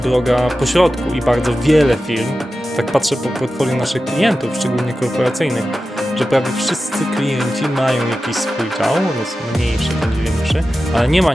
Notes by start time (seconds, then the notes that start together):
Already playing: A#2 F3 C4 D4 A#4, riser
0.02 A#1 A#3 D4 F4 C5 D5, closed hi-hat
0.14 closed hi-hat
0.25 A#2 F3 A#3 C4 D4 F4 A#4 C5 D5, closed hi-hat
0.38 finger snap, closed hi-hat
0.50 A#3 D4 F4 C5 D5, clap, closed hi-hat
0.61 A#2 F3 C4 D4 A#4, closed hi-hat
0.74 A#3 D4 F4 C5 D5, closed hi-hat
0.86 closed hi-hat
0.97 A#2 F3 A#3 C4 D4 F4 A#4 C5 F5, closed hi-hat
1.09 closed hi-hat
1.21 A#3 D4 F4 C5 D5, closed hi-hat
1.32 A#2 F3 C4 D4 A#4, closed hi-hat
1.45 clap, closed hi-hat
1.57 A#3 D4 F4 C5 D5, closed hi-hat
1.69 A#3 D4 F4 C5 F5, closed hi-hat
1.80 G3 A#3 D#4 A#4, finger snap, closed hi-hat
1.93 G3 A#3 D#4 A#4, kick, clap, closed hi-hat, riser
2.05 closed hi-hat
2.16 G3 A#3 D#4 A#4 D#5, open hi-hat
2.28 closed hi-hat
2.40 kick, clap, closed hi-hat
2.51 G3 A#3 D#4 A#4, closed hi-hat
2.64 G3 A#3 D#4 A#4 D#5, open hi-hat
2.76 closed hi-hat
2.87 G3 A#3 D#4 A#4 F5, kick, clap, closed hi-hat
3.00 closed hi-hat
3.12 G3 A#3 D#4 A#4 D#5, open hi-hat
3.23 G3 A#3 D#4 A#4, closed hi-hat
3.36 kick, clap, closed hi-hat
3.47 G3 A#3 D#4 A#4 D#5, closed hi-hat
3.59 G3 A#3 D#4 A#4 F5, open hi-hat
3.70 C3 G3 C4 D#4 C5, closed hi-hat
3.83 G3 C4 D#4 C5 D#5, kick, clap, closed hi-hat
3.95 closed hi-hat
4.06 C3 G3 C4 D#4 C5 D#5, open hi-hat
4.19 closed hi-hat
4.31 D#4 D#5, kick, clap, closed hi-hat
4.42 C3 G3 C4 D#4 C5, closed hi-hat
4.55 G3 C4 D#4 C5 D#5, open hi-hat
4.67 closed hi-hat
4.78 C3 G3 C4 D#4 C5 F5, kick, clap, closed hi-hat
4.90 closed hi-hat
5.02 G3 C4 D#4 C5 D#5, open hi-hat
5.13 C3 G3 C4 D#4 C5, closed hi-hat
5.26 kick, clap, closed hi-hat
5.38 G3 C4 D#4 C5 D#5, closed hi-hat
5.50 G3 C4 D#4 C5 F5, open hi-hat
5.61 G#2 G#3 C4 D#4 C5, closed hi-hat
5.74 G#3 C4 D#4 C5 D#5, kick, clap, closed hi-hat
5.86 closed hi-hat
5.97 G#2 G#3 C4 D#4 C5 D#5, clap, open hi-hat
6.09 closed hi-hat
6.21 G#3 C4 D#4 D#5, kick, clap, closed hi-hat
6.32 G#2 G#3 C4 D#4 C5, closed hi-hat
6.45 G#3 C4 D#4 C5 D#5, clap, open hi-hat
6.57 closed hi-hat
6.69 G#3 C4 D#4 C5 D#5, kick, clap, closed hi-hat
6.81 closed hi-hat
6.92 G#2 G#3 C4 D#4 C5 D#5, clap, open hi-hat
7.05 closed hi-hat
7.17 kick, clap, closed hi-hat
7.28 G#2 G#3 C4 D#4 C5, closed hi-hat
7.40 G#3 C4 D#4 C5 D#5, clap, open hi-hat
7.52 closed hi-hat
7.64 G#3 C4 D4 C5 D5, kick, clap, closed hi-hat
7.76 clap, closed hi-hat
7.87 G#2 G#3 C4 D4 C5 D5, clap, open hi-hat
8.00 clap, closed hi-hat
8.12 G#3 C4 C5, kick, clap, closed hi-hat
8.24 clap, closed hi-hat
8.35 G#2 G#3 C4 D4 C5 D5, clap, open hi-hat
8.48 clap, closed hi-hat
8.59 G#2 G#3 C4 D4 C5 D5, kick, clap, closed hi-hat
8.71 clap, closed hi-hat
8.82 G#2 G#3 C4 D4 C5 D5, clap, open hi-hat
8.95 clap, closed hi-hat
9.07 G#3 C4 D4 C5 D5
9.31 G#3 C4 D4 C5 D5
9.55 D#2 G3 A#3 D#4 D#5, kick, closed hi-hat, crash, ride, downlifter, shaker
9.67 closed hi-hat
9.79 D#2 G3 A#3 D#4 A#4 D#5, open hi-hat, ride, shaker
9.91 finger snap, closed hi-hat, shaker
10.02 kick, clap, closed hi-hat, ride, shaker
10.14 closed hi-hat
10.26 D#2 G3 A#3 D#4 A#4 D#5, open hi-hat, ride, shaker
10.38 closed hi-hat, shaker
10.50 D#2 G3 A#3 D#4 A#4 F5, kick, closed hi-hat, ride, shaker
10.62 closed hi-hat
10.74 D#2 G3 A#3 D#4 A#4 G5, open hi-hat, ride, shaker
10.86 D#2 G3 A#3 D#4 A#4 D#5, closed hi-hat, shaker
10.97 A#3 D#4 A#4, kick, clap, closed hi-hat, ride, shaker
11.10 closed hi-hat
11.21 D#2 G3 A#3 D#4 A#4 F5, open hi-hat, ride, shaker